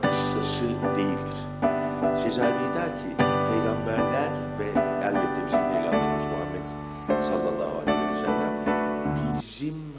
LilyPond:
<<
  \new Staff \with { instrumentName = "Grand piano" } { \time 4/4 \key g \major \tempo 4 = 77 << { r1 | r2 r8 g''8 fis''16 e''16 d''8 | r1 | } \\ { <b d' g' b' d''>4 <b d' g' b' d''>4 <b d' g' b' e''>8 <b d' g' b' e''>8 <b d' g' b' d''>4 | <b d' g' b' d''>4 <b d' g' b' d''>4 <b d' g' b' e''>8 <b d' g' b' d''>8 <b d' g' b' e''>8 <a d' fis' a'>8~ | <a d' fis' a'>4 <a d' fis' a' c''>4 <a d' fis' a' d''>8 <a d' fis' a' b'>8 <a d' fis' a' b'>4 | } >> }
  \new Staff \with { instrumentName = "Grand piano" } { \clef bass \time 4/4 \key g \major <g,, g,>1 | <g,, g,>2.~ <g,, g,>8 <d, d>8~ | <d, d>2.~ <d, d>8 <d, d>8 | }
>>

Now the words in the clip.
kıssası değildir. Sezai der ki peygamberler ve elbette bizim peygamberimiz Muhammed sallallahu aleyhi ve sellem bizim